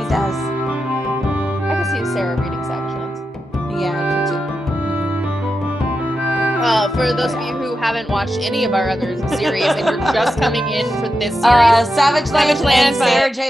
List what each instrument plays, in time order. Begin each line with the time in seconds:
Already playing: viola D4, trombone F4, flute D6
0.10 cello C3, viola E4, trombone G4, flute E6, frame drum
0.67 viola D4, flute D6, frame drum
0.87 viola C4, trombone G4, flute C6
1.05 frame drum
1.23 cello G2, viola D4, trombone G4, flute D6, frame drum
1.61 trombone G4, viola G4, flute G6
1.81 frame drum
1.99 cello B2, viola F4, flute F6
2.19 frame drum
2.38 cello C3, viola E4, trombone G4, flute E6, frame drum
2.96 frame drum
3.34 frame drum
3.53 cello D3, viola D4, trombone F4, flute D6, frame drum
3.73 viola F4, flute F6
3.92 viola G4, flute G6
4.10 frame drum
4.29 viola F4, trombone F4, flute F6
4.48 viola D4, trombone E4, flute D6, frame drum
4.67 cello G2, trombone D4, viola E4, flute E6, frame drum
5.23 viola D4, flute D6, frame drum
5.42 viola B3, trombone D4, flute B5
5.61 viola D4, flute D6, frame drum
5.80 cello C3, viola C4, trombone E4, flute C6, frame drum
5.99 viola E4, flute E6
6.17 trombone E4, viola G4, flute G6
6.36 frame drum
6.56 trombone E4, viola E4, flute E6
6.75 frame drum
6.94 cello D3, viola E4, trombone F4, flute E6, frame drum
7.32 viola D4, trombone F4, flute D6
7.52 frame drum
7.90 frame drum
8.09 cello G2, trombone B3, viola G4, flute D5, frame drum
8.27 viola A4
8.46 cello A2, trombone A3, viola B4
8.66 trombone G3, frame drum
8.85 cello B2, trombone G3, viola A4, flute D5, frame drum
9.04 viola F4, frame drum
9.22 cello C3, viola G4, flute E5, frame drum
9.41 viola A4
9.61 cello D3, viola G4
9.79 viola F4, frame drum
9.98 cello E3, trombone C4, viola G4, flute E5, frame drum
10.16 viola B4, frame drum
10.36 cello D3, trombone A3, viola A4, flute F5, frame drum
10.55 viola C5
10.74 cello B2, viola B4, flute D5
10.92 viola G4, frame drum
11.11 cello A2, trombone F3, viola A4, frame drum
11.30 viola F4, frame drum
11.50 cello G2, trombone G3, viola G4, frame drum
11.70 viola A4
11.88 cello C3, viola G4
12.07 viola F4, frame drum
12.25 cello E3, trombone A3, viola G4, flute E5, frame drum
12.44 trombone B3, frame drum
12.63 cello G3, viola B4, flute D5, frame drum
12.83 flute D5
13.01 cello F3, trombone G3, flute D5